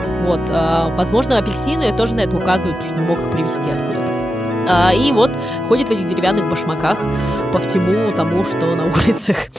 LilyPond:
<<
  \new Staff \with { instrumentName = "Pipe organ" } { \time 3/4 \key e \major \tempo 4 = 79 << { fis'2~ fis'8 r8 | b'8. a'16 gis'16 a'16 b'16 dis''16 cis''8. a'16 | b'2 gis'4 | gis'16 b'16 a'16 b'16 cis''16 dis''16 cis''16 b'16 a'4 | } \\ { <b, fis dis'>2. | <b e'>2. | <b e'>2. | <cis' e'>2. | } >> }
  \new Staff \with { instrumentName = "Pipe organ" } { \clef bass \time 3/4 \key e \major b,,2. | <e, e>8 dis8 b,8 cis8 b,8 a,8 | <gis,, gis,>8 cis8 e8 gis8 e8 dis8 | <cis, cis>8 b,8 a,8 gis,8 b,8 dis8 | }
>>